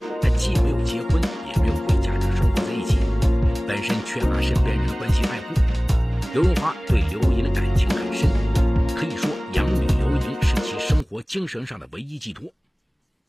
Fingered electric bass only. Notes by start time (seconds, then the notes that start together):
0.23 A#1
0.56 A#1
1.56 D#2
1.89 F#1
2.90 G#1
3.23 A#1
4.23 C2
4.56 C2
5.57 A#1
5.89 A#1
6.90 D#2
7.23 F#1
8.23 G#1
8.56 A#1
9.56 C2
9.89 C2
10.90 A#1